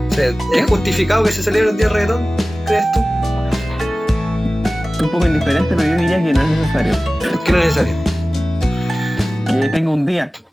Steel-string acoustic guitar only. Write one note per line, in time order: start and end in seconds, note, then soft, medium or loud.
0.00 0.10 D#4 medium
0.00 0.11 F#4 medium
0.09 0.66 F#3 medium
0.09 0.67 B3 medium
0.09 0.66 D#4 medium
0.09 0.66 F#4 medium
0.66 0.95 B2 medium
0.66 0.96 F#3 medium
0.66 0.96 B3 medium
0.66 0.95 D#4 medium
0.66 0.94 F#4 medium
0.95 1.52 B3 soft
0.95 1.51 D#4 soft
0.95 1.50 F#4 soft
1.52 1.80 B3 medium
1.52 1.81 D#4 medium
1.52 1.81 F#4 medium
1.79 2.37 E2 medium
1.79 2.37 B2 medium
1.79 2.37 E3 medium
1.79 2.37 G#3 medium
1.79 2.38 B3 medium
1.79 2.39 E4 loud
2.37 2.94 E3 medium
2.37 2.93 G#3 medium
2.37 2.94 B3 medium
2.37 2.95 E4 medium
2.94 3.23 E2 medium
2.94 3.23 B2 medium
2.94 3.23 E3 medium
2.94 3.22 G#3 medium
2.94 3.22 B3 medium
2.94 3.20 E4 medium
3.22 3.81 E3 soft
3.22 3.79 G#3 medium
3.22 3.78 B3 medium
3.22 3.78 E4 soft
3.78 4.07 E3 soft
3.78 4.08 G#3 soft
3.78 4.08 B3 medium
3.78 4.07 E4 medium
4.07 4.64 A2 medium
4.07 4.62 E3 medium
4.07 4.64 A3 medium
4.07 4.65 C#4 medium
4.07 4.65 E4 medium
4.64 5.19 E3 medium
4.64 5.20 A3 medium
4.64 5.20 C#4 medium
4.64 5.20 E4 medium
5.20 5.49 A2 medium
5.20 5.49 E3 medium
5.20 5.50 A3 medium
5.20 5.49 C#4 medium
5.20 5.48 E4 medium
5.49 6.06 A3 soft
5.49 6.06 C#4 medium
5.49 6.04 E4 medium
6.06 6.34 A3 soft
6.06 6.34 C#4 medium
6.06 6.34 E4 medium
6.34 6.63 A2 medium
6.34 6.63 E3 medium
6.34 6.63 A3 medium
6.34 6.62 C#4 medium
6.34 6.60 E4 medium
6.62 6.90 A3 soft
6.62 6.91 C#4 soft
6.62 6.91 E4 soft
6.90 7.47 E3 medium
6.90 7.47 A3 medium
6.90 7.47 C#4 medium
6.90 7.47 E4 medium
7.47 7.76 A2 medium
7.47 7.76 E3 medium
7.47 7.77 A3 medium
7.47 7.76 C#4 medium
7.47 7.75 E4 medium
7.76 8.34 A3 soft
7.76 8.33 C#4 medium
7.76 8.32 E4 medium
8.33 8.61 A3 soft
8.33 8.62 C#4 medium
8.33 8.62 E4 medium
8.61 9.18 B2 medium
8.61 9.16 F#3 medium
8.61 9.18 B3 medium
8.61 9.18 D#4 loud
8.61 9.19 F#4 loud
9.18 9.73 F#3 medium
9.18 9.74 B3 medium
9.18 9.74 D#4 medium
9.18 9.74 F#4 medium
9.74 9.77 B2 medium
9.74 9.77 F#3 medium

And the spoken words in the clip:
O sea, ¿Es justificado que se celebre un día de reggaetón? ¿Crees tú? Estoy un poco indiferente, pero yo diría que no es necesario. ¿Por qué no es necesario? Que tenga un día.